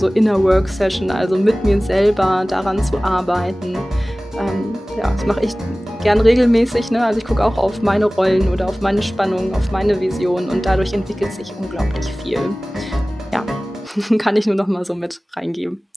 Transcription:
Already playing: A#2 G#3 C#4 F4
0.10 pandeiro, maracas
0.22 pandeiro, maracas
0.35 F2 G#3 C#4 F4, pandeiro, maracas, surdo
0.51 F2, pandeiro, maracas, surdo
0.66 G#3 C#4 F4, pandeiro, maracas
0.78 pandeiro, maracas
0.92 F2 A#3 C#4 F#4, pandeiro, maracas
1.08 D#2 D#3, pandeiro, maracas, surdo
1.23 pandeiro, maracas
1.35 pandeiro, tamborim
1.48 A#2 A#3 C#4 F#4, pandeiro, tamborim, maracas, surdo
1.65 D#2 A#2, pandeiro, tamborim, maracas, surdo
1.80 A#3 C#4 F#4, pandeiro, maracas
1.92 pandeiro, tamborim
2.05 B3 F4 G#4, pandeiro, maracas, surdo
2.22 C#2 C#3, pandeiro, tamborim, maracas, surdo
2.37 pandeiro, maracas
2.48 pandeiro, tamborim, maracas, surdo
2.61 B3 F4 G#4, pandeiro, tamborim, maracas, surdo
2.78 C#2 G#2, pandeiro, tamborim, maracas, surdo
2.93 C#2 B3 F4 G#4, pandeiro, tamborim, maracas
3.05 pandeiro, tamborim, maracas
3.18 pandeiro, tamborim, maracas, surdo
3.34 F#2 F#3 C#4 F4 A#4, pandeiro, maracas, surdo
3.50 pandeiro, maracas
3.62 pandeiro, tamborim, maracas
3.74 C#3 C#4 F4 A#4, pandeiro, tamborim, maracas, surdo
3.90 F#2 C#3, pandeiro, tamborim, maracas, surdo
4.07 C#4 F4 A#4, pandeiro, maracas
4.19 pandeiro, tamborim
4.31 C#4 D#4 A#4, pandeiro, maracas, surdo
4.47 G2 G3, pandeiro, tamborim, maracas, surdo
4.63 pandeiro, maracas
4.74 pandeiro, tamborim
4.88 C#4 D#4 A#4, pandeiro, tamborim, maracas, surdo
5.03 G2 G3, pandeiro, tamborim, maracas, surdo
5.19 C3 C#4 D#4 A#4, pandeiro, tamborim, maracas
5.30 pandeiro, tamborim, maracas
5.43 A#3 D4 G#4, pandeiro, tamborim, maracas, surdo
5.59 F2 F3, pandeiro, maracas, surdo
5.74 pandeiro, maracas
5.87 A#3 D4 G#4, pandeiro, tamborim
6.00 F2, pandeiro, tamborim, maracas, surdo
6.16 D2 F3 A#3 D4 G#4, pandeiro, tamborim, maracas, surdo
6.31 pandeiro, maracas
6.42 pandeiro, tamborim, maracas
6.55 pandeiro, maracas, surdo
6.72 D#2 D#3 A#3 C#4 G#4, pandeiro, tamborim, maracas, surdo
6.87 pandeiro, maracas
6.99 pandeiro, tamborim
7.12 pandeiro, tamborim, maracas, surdo
7.29 D#2 A#2 A#3 C#4 G#4, pandeiro, tamborim, maracas, surdo
7.43 D#2, pandeiro, tamborim, maracas
7.56 pandeiro, tamborim
7.68 D#3 A3 C4, pandeiro, tamborim, maracas, surdo
7.85 F2, pandeiro, maracas, surdo
8.00 pandeiro, maracas
8.11 pandeiro, tamborim, maracas
8.24 C3 D#3 A3 C4, pandeiro, tamborim, maracas, surdo
8.40 F2 C3, pandeiro, tamborim, maracas, surdo
8.56 D#3 A3 C4, pandeiro, maracas
8.68 pandeiro, tamborim, maracas
8.81 D#3 A3 C4, pandeiro, maracas, surdo
8.97 F2 D#3 A3 C4, pandeiro, tamborim, maracas, surdo
9.13 pandeiro, maracas
9.24 A2, pandeiro, tamborim, maracas
9.38 D#3 A3 C4, pandeiro, tamborim, maracas, surdo
9.54 F2 C3, pandeiro, tamborim, maracas, surdo
9.69 D#3 A3 C4, pandeiro, tamborim, maracas
9.81 D#2, pandeiro, tamborim
9.94 A#3 C#4 F#4, pandeiro, tamborim, maracas, surdo
10.11 D#2 D#3, pandeiro, maracas, surdo
10.26 pandeiro, maracas
10.37 pandeiro, tamborim
10.50 A#2 A#3 C#4 F#4, pandeiro, tamborim, maracas, surdo
10.66 A#2 D#3, pandeiro, tamborim, maracas, surdo
10.82 A#3 C#4 F#4, pandeiro, maracas
10.93 pandeiro, tamborim
11.06 F#3 C4 D#4, pandeiro, maracas, surdo
11.23 G#2, pandeiro, tamborim, maracas, surdo
11.38 pandeiro, maracas
11.49 pandeiro, tamborim
11.63 F#3 C4 D#4, pandeiro, tamborim, maracas, surdo
11.79 G#2 D#3, pandeiro, tamborim, maracas, surdo
11.94 C3 F#3 C4 D#4, pandeiro, tamborim, maracas
12.06 pandeiro, tamborim
12.19 pandeiro, tamborim, maracas, surdo
12.35 C#3 F3 C4 D#4, pandeiro, maracas, surdo
12.51 pandeiro, maracas
12.63 pandeiro, tamborim, maracas
12.75 G#2 F3 C4 D#4, pandeiro, tamborim, maracas, surdo
12.92 G#2 C#3, pandeiro, tamborim, maracas, surdo
13.07 F3 C4 D#4, pandeiro, maracas
13.20 pandeiro, tamborim, maracas
13.32 G#3 A#3 F4, pandeiro, maracas, surdo
13.48 C#3, pandeiro, tamborim, maracas, surdo
13.63 pandeiro, maracas
13.75 pandeiro, tamborim, maracas

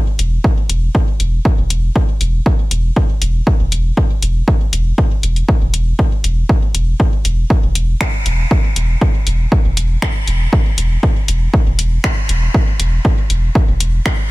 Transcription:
0.19 E1, closed hi-hat
0.44 kick
0.69 E1, closed hi-hat
0.95 kick
1.20 E1, closed hi-hat
1.45 kick
1.58 E1
1.70 E1, closed hi-hat
1.96 kick
2.21 E1, closed hi-hat
2.46 kick
2.71 E1, closed hi-hat
2.96 kick
3.22 E1, closed hi-hat
3.47 kick
3.60 E1
3.72 E1, closed hi-hat
3.97 kick
4.22 E1, closed hi-hat
4.48 kick
4.73 E1, closed hi-hat
4.98 kick
5.23 E1, closed hi-hat
5.36 closed hi-hat
5.49 kick
5.62 E1
5.74 E1, closed hi-hat
5.99 kick
6.24 E1, closed hi-hat
6.49 kick
6.75 E1, closed hi-hat
7.00 kick
7.25 E1, closed hi-hat
7.50 kick
7.63 E1
7.75 E1, closed hi-hat
8.01 finger snap, kick
8.26 E1, closed hi-hat
8.51 kick
8.76 E1, closed hi-hat
9.01 kick
9.27 E1, closed hi-hat
9.52 kick
9.65 E1
9.77 E1, closed hi-hat
10.02 finger snap, kick
10.27 E1, closed hi-hat
10.53 kick
10.78 E1, closed hi-hat
11.03 kick
11.28 E1, closed hi-hat
11.54 kick
11.67 E1
11.79 E1, closed hi-hat
12.04 finger snap, kick
12.29 E1, closed hi-hat
12.54 kick
12.80 E1, closed hi-hat
13.05 kick
13.30 E1, closed hi-hat
13.55 kick
13.68 E1
13.80 E1, closed hi-hat
14.06 finger snap, kick

